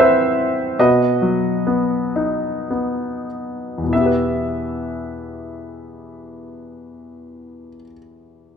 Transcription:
Already playing: A2 E3 C4 E4 F#5 G5
0.00 B4 C5 E5
0.79 B2 F#4 B4 D#5
1.22 F#3
1.67 B3
2.16 D#4
2.70 B3
3.78 E2
3.84 B2
3.89 E3 E5
3.95 B3
4.00 G4
4.06 B4

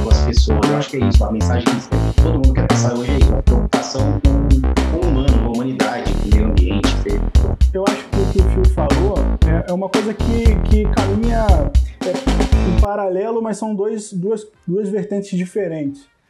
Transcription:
0.11 D2, kick, closed hi-hat
0.37 kick, closed hi-hat
0.50 D2
0.63 D3, snare, clap, closed hi-hat
0.88 closed hi-hat
1.01 G2
1.14 kick, closed hi-hat
1.40 F2, closed hi-hat
1.66 snare, clap, closed hi-hat
1.92 A1, open hi-hat
2.18 A#1, kick, closed hi-hat
2.44 kick, closed hi-hat
2.57 A#1
2.70 A#2, snare, clap, closed hi-hat
2.95 open hi-hat
3.08 C#2
3.21 E1, kick, closed hi-hat
3.47 G#1, kick, closed hi-hat
3.73 snare, clap, closed hi-hat
3.99 G#1, closed hi-hat
4.25 A1, kick, closed hi-hat
4.51 kick, closed hi-hat
4.63 C2
4.76 C2, snare, clap, closed hi-hat
5.02 A1, closed hi-hat
5.28 A1, kick, closed hi-hat
5.54 closed hi-hat
5.80 snare, clap, closed hi-hat
6.05 D#1, open hi-hat
6.32 E1, kick, closed hi-hat
6.58 kick, closed hi-hat
6.70 G1
6.83 G1, snare, clap, closed hi-hat
7.09 E1, closed hi-hat
7.35 E1, kick, closed hi-hat
7.61 kick, closed hi-hat
7.87 snare, clap, closed hi-hat
8.12 G#1, open hi-hat
8.39 A1, kick, closed hi-hat
8.64 kick, closed hi-hat
8.77 C2
8.90 C2, snare, clap, closed hi-hat
9.16 A1, closed hi-hat
9.42 A1, kick, closed hi-hat
9.68 closed hi-hat
9.94 snare, clap, closed hi-hat
10.19 D#1, open hi-hat
10.45 E1, kick, closed hi-hat
10.71 kick, closed hi-hat
10.84 G1
10.97 G1, snare, clap, closed hi-hat
11.23 E1, open hi-hat
11.49 E1, kick, closed hi-hat
11.75 kick, closed hi-hat
12.01 snare
12.14 snare
12.26 G#1, snare
12.40 snare
12.52 A1, kick, crash
12.78 kick, closed hi-hat

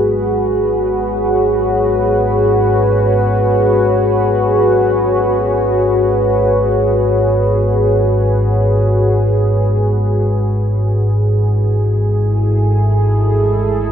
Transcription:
Already playing: G#1 G#2 F#4 G#4 B4 C#5
9.28 G#4
10.20 E4
11.54 A4
12.45 D#5

